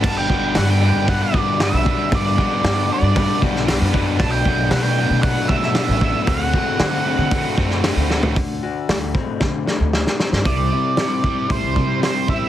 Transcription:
<<
  \new Staff \with { instrumentName = "Lead electric guitar" } { \time 4/4 \key g \major \tempo 4 = 115 a''16 g''8. fis''16 g''8. fis''16 d''8. e''4 | d''4. d''4 r4. | a''16 g''8. fis''16 g''8. fis''8 e''4. | fis''2. r4 |
r1 | d''2 c''4 c''8 e''8 | }
  \new Staff \with { instrumentName = "Clean electric guitar" } { \time 4/4 \key g \major <g b d' fis'>8 <g b d' fis'>8 <g b d' fis'>8 <g b d' fis'>8 <g b d' fis'>8 <g b d' fis'>8 <g b d' fis'>8 <g b d' fis'>8 | <g b d' fis'>8 <g b d' fis'>8 <g b d' fis'>8 <g b d' fis'>8 <g b d' fis'>8 <g b d' fis'>8 <g b d' fis'>8 <g b d' fis'>8 | <b, fis a d' fis'>8 <b, fis a d' fis'>8 <b, fis a d' fis'>8 <b, fis a d' fis'>8 <b, fis a d' fis'>8 <b, fis a d' fis'>8 <b, fis a d' fis'>8 <b, fis a d' fis'>8 | <d a c' fis'>8 <d a c' fis'>8 <d a c' fis'>8 <d a c' fis'>8 <d a c' fis'>8 <d a c' fis'>8 <d a c' fis'>8 <d a c' fis'>8 |
d8 fis'8 a8 c'8 d8 a8 d8 c'8 | <c g c' e'>8 <g c' e'>8 <c g c' e'>8 <g c' e'>8 <c g c' e'>4 <c g c' e'>8 <g c' e'>8 | }
  \new Staff \with { instrumentName = "Overdriven electric guitar" } { \clef bass \time 4/4 \key g \major <g, d g b d'>8 <g, d g b d'>8 <g, d g b d'>8 <g, d g b d'>8 <g, d g b d'>8 <g, d g b d'>8 <g, d g b d'>8 <g, d g b d'>8 | <g, d g b d'>8 <g, d g b d'>8 <g, d g b d'>8 <g, d g b d'>8 <g, d g b d'>8 <g, d g b d'>8 <g, d g b d'>8 <g, d g b d'>8 | <b, fis b d'>8 <b, fis b d'>8 <b, fis b d'>8 <b, fis b d'>8 <b, fis b d'>8 <b, fis b d'>8 <b, fis b d'>8 <b, fis b d'>8 | <d a c' fis'>8 <d a c' fis'>8 <d a c' fis'>8 <d a c' fis'>8 <d a c' fis'>8 <d a c' fis'>8 <d a c' fis'>8 <d a c' fis'>8 |
r1 | c4 c8 g8 c8 g8 c'8 e'8 | }
  \new Staff \with { instrumentName = "Upright bass" } { \clef bass \time 4/4 \key g \major g,,4 g,8. g,8 r16 g,8. b,,8 r16 | g,8 r8 g,8 r16 g,8 r16 b,,8. fis,8. | b,,4 b,8. b,8 r16 b,8. a,,8 r16 | d,8 r8 d8 r16 d8 r16 fis,8. d,8 r16 |
d,8 r8 d,8 r8 d8 r16 d,8 r8 g,16 | c,8 r4. a,,16 c,16 c8 r8 a,,16 r16 | }
  \new DrumStaff \with { instrumentName = "Drums" } \drummode { \time 4/4 <cymc bd>8 bd8 <hho sn>4 <hho bd>8 bd8 <hho sn>8 bd8 | <hho bd>8 bd8 <hho sn>4 <hho bd>8 bd16 sn16 <hho sn>8 bd8 | <hho bd>8 bd8 <hho sn>4 <hho bd>8 bd16 sn16 <hho sn>8 bd8 | <hho bd>8 bd8 <hho sn>4 <hho bd>8 bd16 sn16 <hho sn>8 sn16 tomfh16 |
<hho bd>4 <hho sn>8 bd8 <bd sn>8 sn8 sn16 sn16 sn16 sn16 | <hho bd>4 <hho sn>8 bd8 <hho bd>8 bd8 <hho sn>8 bd8 | }
>>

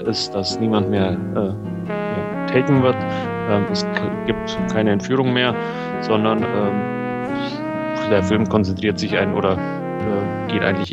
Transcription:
<<
  \new Staff \with { instrumentName = "Vibraphone" } { \time 4/4 \key aes \mixolydian \tempo 4 = 133 ges''8 ees''8 bes'8 ges'8 fes'4.~ fes'16 r16 | \key des \major aes'2.~ aes'16 r8. | r2. r8 ges'8~ | ges'8 r4 fis'2~ fis'8~ |
fis'8 r2. r8 | ees'16 aes'16 bes'4 f'2~ f'8 | }
  \new Staff \with { instrumentName = "Flugelhorn" } { \time 4/4 \key aes \mixolydian r1 | \key des \major aes4 des'4 c'4 bes4 | aes4 a2~ a8 r8 | bes8 b4 gis8 bes8 b4. |
des'8 ees'2. r8 | aes8 c'8 des'8 c'4. bes8 des'8 | }
  \new Staff \with { instrumentName = "Pipe organ" } { \time 4/4 \key aes \mixolydian ges'1 | \key des \major f'1 | ges'2 ees'2 | fis'1 |
ees'1 | ees'1 | }
  \new Staff \with { instrumentName = "Pipe organ" } { \clef bass \time 4/4 \key aes \mixolydian << { <ees des'>2 <aes c'>2 | \key des \major <bes ees'>1 | fes'2 <ces a>2 | gis1 |
<a ces'>1 | <f bes'>1 | } \\ { r2 fes2 | des1 | a,2 r2 | e1 |
des1~ | des1 | } >> }
  \new Staff \with { instrumentName = "Nylon-string guitar" } { \time 4/4 \key aes \mixolydian << { <bes des' ges'>8 r8 <bes des' ges'>4 <ges c' fes'>4 r8 <f bes ees'>8~ | \key des \major <f bes ees'>4 <f bes ees'>4 r8 <f bes ees'>8 <f bes ees'>4 | <fes' aes'>4 <a fes' aes'>4 <ges a ees'>4. <aes ees' ges'>8~ | <aes ees' ges'>4 <gis dis' fis'>4. <gis dis' fis'>4. |
<ees a des'>4 <ees a des'>8 r8 <ees a des'>4. <f bes ees'>8~ | <f bes ees'>4 <f bes ees'>4. <f bes ees'>8 <f bes ees'>4 | } \\ { ees2 aes,2 | des2 aes,2 | ges2 ces2 | e2 b,2 |
ces2 ges,2 | des2 aes,2 | } >> }
>>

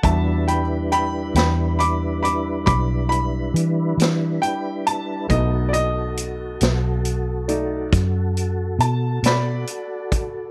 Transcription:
<<
  \new Staff \with { instrumentName = "Upright piano" } { \time 12/8 \key e \minor \tempo 4. = 46 << { <e'' a''>8 <g'' b''>8 <g'' b''>8 <g'' b''>8 <b'' d'''>8 <b'' d'''>8 <b'' d'''>8 b''8 r4 g''8 a''8 | dis''8 <d'' dis''>2. r8 a''8 <d'' b''>4. | } \\ { <g d' fis'>8 r1 r4. | <a b dis'>2~ <a b dis'>8 <a dis' d''>8 r2. | } >> }
  \new Staff \with { instrumentName = "Tonewheel organ" } { \time 12/8 \key e \minor <g d' e' b'>1. | <fis' a'>1. | }
  \new Staff \with { instrumentName = "Fingered electric bass" } { \clef bass \time 12/8 \key e \minor e,4. e,4. b,,4 e8 e8 r4 | b,,4. b,,4. fis,4 b,8 b,8 r4 | }
  \new DrumStaff \with { instrumentName = "Drums" } \drummode { \time 12/8 <hh bd>8 hh8 hh8 <hh sn>8 hh8 hh8 <hh bd>8 hh8 hh8 <hh sn>8 hh8 hh8 | <hh bd>8 hh8 hh8 <hh sn>8 hh8 hh8 <hh bd sn>8 hh8 hh8 <hh sn>8 hh8 <hh bd>8 | }
>>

